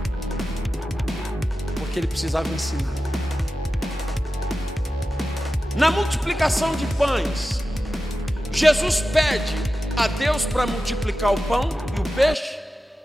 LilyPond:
<<
  \new Staff \with { instrumentName = "Ambient pad" } { \time 4/4 \key gis \phrygian \tempo 4 = 175 <gis dis' gis' b'>1 | <fis' cis'' gis'' a''>1~ | <fis' cis'' gis'' a''>1~ | <fis' cis'' gis'' a''>1~ |
<fis' cis'' gis'' a''>1 | <gis dis' gis' b'>1~ | <gis dis' gis' b'>1~ | <gis dis' gis' b'>1~ |
<gis dis' gis' b'>1 | }
  \new Staff \with { instrumentName = "Wobble bass" } { \clef bass \time 4/4 \key gis \phrygian r2 gis,,4 gis,,4 | r1 | r1 | r1 |
r2 fis,,4. r8 | r1 | r1 | r1 |
r2 gis,,4 gis,,4 | }
  \new Staff \with { instrumentName = "Detuned saw bass" } { \clef bass \time 4/4 \key gis \phrygian dis,,2 r2 | fis,,4. r8 cis,2~ | cis,2 fis,,4. fis,,8 | fis,,4. r8 cis,2~ |
cis,2 r4. cis,8 | gis,,4. r8 dis,,2~ | dis,,2 gis,,4. gis,,8 | gis,,4. r8 dis,,2~ |
dis,,2 r2 | }
  \new DrumStaff \with { instrumentName = "Drums" } \drummode { \time 4/4 <hh bd>16 ss16 hh16 <hh ss sn>16 <hh sn>16 sn16 <hh hho>16 bd16 hh16 hh16 <hh bd>16 bd16 <hh sn>8 <hh hho>8 | <hh bd>16 <ss sn>16 hh16 <hh ss sn>16 <hh sn>16 sn16 <hh hho>16 <bd sn>16 hh8 <hh bd>16 sn16 <hh sn>16 sn16 <hh hho>16 hh16 | <hh bd>16 ss16 hh16 <hh ss sn>16 <hh sn>16 sn16 <hh hho sn>16 <hh bd sn>16 hh8 <hh bd>16 bd16 <hh sn>16 <hh sn>16 <hh hho sn>16 <hh sn>16 | <hh bd>16 <ss sn>16 hh16 <hh ss sn>16 <hh sn>16 sn16 <hh hho>16 <bd sn>16 hh8 <hh bd>16 sn16 <hh sn>16 sn16 <hh hho sn>32 <hh sn>32 <hh sn>16 |
<hh bd>16 <hh ss>16 hh16 <hh ss sn>16 <hh sn>16 <ss sn>16 <hh hho>16 bd16 hh16 hh16 <hh bd sn>16 <bd sn>16 <hh sn>16 <hh sn>16 <hho sn>16 <hh sn>16 | <cymc hh bd>16 <ss sn>16 hh16 <hh ss sn>16 <hh sn>16 sn16 <hh hho>16 <bd sn>16 hh8 <hh bd>16 sn16 <hh sn>16 sn16 <hh hho>16 hh16 | <hh bd>16 ss16 hh16 <hh ss sn>16 <hh sn>16 sn16 <hh hho sn>16 <hh bd sn>16 hh8 <hh bd>16 bd16 <hh sn>16 <hh sn>16 <hh hho sn>16 <hh sn>16 | <hh bd>16 <ss sn>16 hh16 <hh ss sn>16 <hh sn>16 sn16 <hh hho>16 <bd sn>16 hh8 <hh bd>16 sn16 <hh sn>16 sn16 <hh hho>16 hh16 |
<hh bd>16 ss16 hh16 <hh ss sn>16 <hh sn>16 sn16 <hh hho>16 bd16 hh16 hh16 <hh bd>16 bd16 <hh sn>8 <hh hho>8 | }
>>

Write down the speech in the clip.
Porque ele precisava ensinar. Na multiplicação de pães, Jesus pede a Deus para multiplicar o pão e o peixe?